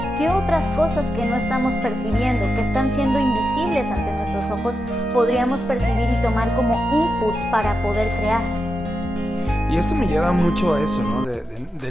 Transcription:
0.00 0.25 A#1 loud
0.00 0.30 A#2 medium
0.00 0.28 F3 medium
0.00 0.29 F3 medium
0.00 0.36 A#3 medium
0.00 0.28 C#4 medium
0.00 0.36 C#4 medium
0.00 0.36 F4 medium
0.00 0.28 A#4 medium
0.00 2.10 F5 medium
0.00 0.31 G#5 medium
0.00 0.05 A#5 medium
0.29 2.09 F1 loud
0.29 2.11 F3 medium
0.29 2.12 F3 medium
0.29 2.13 F3 medium
0.29 3.93 C4 medium
0.29 3.93 G#4 medium
0.29 0.91 G5 medium
0.60 1.21 G#3 medium
0.60 1.51 C4 medium
0.91 1.51 C4 medium
0.91 2.19 G#4 medium
1.21 1.81 G#3 medium
1.21 1.82 G#3 medium
1.21 1.86 F5 medium
1.51 2.19 C4 medium
1.81 2.18 G#3 medium
1.81 2.19 G#3 medium
2.12 3.92 G#1 loud
2.12 3.96 G#2 medium
2.12 5.76 D#3 medium
2.12 3.95 D#3 medium
2.12 5.75 D#5 medium
2.12 2.76 F5 medium
2.43 3.03 G#3 medium
2.43 3.34 C4 medium
2.74 3.34 C4 medium
2.74 4.02 G#4 medium
2.74 3.07 D#5 medium
3.04 3.64 G#3 medium
3.04 3.68 A#5 medium
3.35 4.03 C4 medium
3.66 4.02 G#3 medium
3.66 3.98 G#5 medium
3.95 5.76 D#2 loud
3.95 5.80 D#3 medium
3.95 5.78 A#3 medium
3.95 5.78 G4 medium
3.95 4.03 G#5 medium
4.02 4.58 G5 medium
4.27 4.87 G3 medium
4.27 5.18 D#4 medium
4.57 5.19 A#3 medium
4.57 5.86 G4 medium
4.88 5.49 G3 medium
4.88 5.49 A#3 medium
4.88 5.54 D#5 medium
5.19 5.86 A#3 medium
5.19 5.86 D#4 medium
5.50 5.86 G3 medium
5.50 5.86 A#3 medium
5.79 7.59 A#1 loud
5.79 7.64 A#2 medium
5.79 7.62 F3 medium
5.79 9.43 F3 medium
5.79 7.62 C#4 medium
5.79 7.61 A#4 medium
5.79 9.43 F5 medium
5.79 5.90 F5 medium
5.89 5.98 G5 medium
5.96 6.45 F5 loud
6.11 6.72 F3 medium
6.11 7.01 C#4 medium
6.41 7.02 A#3 medium
6.41 7.69 F4 medium
6.41 6.74 D#5 medium
6.71 7.33 F3 medium
6.71 7.31 A#3 medium
6.71 7.37 A#5 loud
7.02 7.70 A#3 medium
7.02 7.69 C#4 medium
7.32 7.70 F3 medium
7.32 7.69 A#3 medium
7.32 7.66 G#5 medium
7.63 9.43 F1 loud
7.63 9.47 F2 medium
7.63 9.46 F3 medium
7.63 11.25 C4 medium
7.63 11.25 G#4 medium
7.63 7.70 G5 medium
7.69 8.56 F5 medium
7.94 8.54 F3 medium
7.94 8.85 C4 medium
8.24 8.85 G#3 medium
8.24 9.53 F4 medium
8.55 9.15 F3 medium
8.55 9.15 G#3 medium
8.85 9.53 G#3 medium
8.85 9.53 C4 medium
9.16 9.53 F3 medium
9.16 9.53 G#3 medium
9.47 11.25 G#1 medium
9.47 11.25 G#2 medium
9.47 11.25 D#3 medium
9.47 11.25 D#5 medium
9.47 10.13 G#5 medium
9.78 10.38 G#3 medium
9.78 10.68 C4 medium
10.08 10.68 C4 medium
10.08 11.25 G#4 medium
10.08 10.43 G5 medium
10.38 10.99 G#3 medium
10.38 11.01 C6 loud
10.69 11.25 C4 medium
11.00 11.25 G#3 medium
11.00 11.25 C6 medium

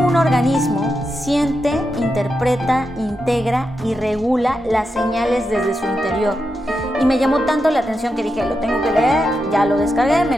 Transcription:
0.00 0.26 C3 medium
0.00 0.28 D3 medium
0.00 0.28 E3 medium
0.00 0.28 F3 medium
0.00 0.23 F4 soft
0.00 0.26 F5 medium
0.00 0.28 A5 medium
0.27 0.54 E3 medium
0.27 0.55 G5 medium
0.54 0.82 D3 medium
0.54 0.84 A5 medium
0.82 1.26 C#3 medium
0.82 1.38 A4 soft
0.82 1.70 G5 medium
1.42 1.70 D3 medium
1.72 2.00 A2 medium
1.72 2.01 D5 medium
2.02 2.44 C3 medium
2.02 2.31 E5 medium
2.30 2.58 G5 medium
2.60 3.02 F3 soft
2.60 3.08 C4 soft
2.60 3.08 A4 soft
2.60 3.19 G5 medium
3.19 3.61 C3 soft
3.19 4.07 F5 medium
3.79 4.20 F2 medium
4.38 4.51 A#3 medium
4.53 4.76 A#3 soft
4.68 4.90 F4 soft
4.81 4.95 A#3 soft
4.96 5.24 A#3 medium
4.96 5.09 F4 medium
4.96 5.24 C5 medium
5.11 5.25 F4 soft
5.25 5.48 A#3 soft
5.25 5.39 F4 medium
5.25 5.53 D5 medium
5.40 5.54 F4 soft
5.54 5.67 A#3 medium
5.54 5.81 G4 medium
5.54 5.82 D#5 medium
5.68 5.91 A#3 soft
5.82 6.05 D#4 medium
5.82 5.96 A#4 medium
5.82 5.96 G5 medium
5.97 6.11 G4 medium
5.97 6.11 D#5 medium
6.11 6.67 A3 medium
6.11 6.64 A4 medium
6.11 6.68 F5 medium
6.26 6.48 C4 soft
6.39 6.62 D#4 medium
6.54 6.76 F4 soft
6.67 7.23 A3 medium
6.67 6.95 A4 medium
6.67 6.96 D#5 medium
6.83 7.06 C4 medium
6.95 7.19 D#4 medium
6.95 7.09 F4 medium
6.95 7.24 D5 medium
7.10 7.34 F4 medium
7.24 7.81 A3 medium
7.24 7.32 C5 medium
7.31 7.39 A#4 medium
7.38 7.63 C4 soft
7.38 7.52 D#4 medium
7.38 7.83 C5 medium
7.54 7.77 D#4 soft
7.67 7.83 F4 soft
7.82 7.95 A#3 medium
7.97 8.20 A#3 soft
8.11 8.34 D4 medium
8.26 8.40 F4 soft
8.40 8.54 A#3 medium
8.40 8.67 F4 medium
8.40 8.69 D5 medium
8.56 8.78 A#3 medium
8.68 8.92 D4 medium
8.68 8.82 G4 medium
8.68 8.83 D#5 loud
8.83 8.97 F4 medium
8.83 8.97 A#4 medium
8.83 8.97 G5 medium
8.96 9.52 D#3 medium
8.96 9.10 A4 medium
8.96 9.11 F5 loud
9.11 9.34 A#3 medium
9.11 9.25 A#4 medium
9.11 9.25 G5 loud
9.24 9.48 D#4 medium
9.24 9.52 C5 medium
9.24 9.53 A5 medium
9.40 9.54 G4 medium
9.53 10.09 D3 medium
9.53 10.07 A#4 medium
9.53 10.10 G5 medium
9.69 9.91 D4 medium
9.83 10.05 A#3 medium
9.96 10.19 F4 medium
10.10 10.34 D3 medium
10.10 10.34 A#4 medium
10.10 10.34 F5 medium
10.27 10.34 D4 medium

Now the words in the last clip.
un organismo siente, interpreta, integra y regula las señales desde su interior. Y me llamó tanto la atención que dije, lo tengo que leer, ya lo descargué, me